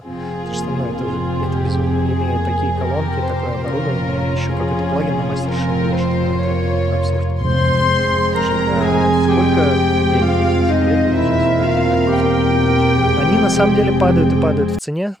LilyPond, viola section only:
\new Staff \with { instrumentName = "Viola section" } { \time 4/4 \key f \minor \tempo 4 = 65 << { r1 | r1 | aes'1 | bes'2 aes'2 | } \\ { c'8 bes8 c'4 c'8 bes8 c'4 | des'8 des'4. c'4 bes4 | c'1~ | c'2 c'2 | } >> }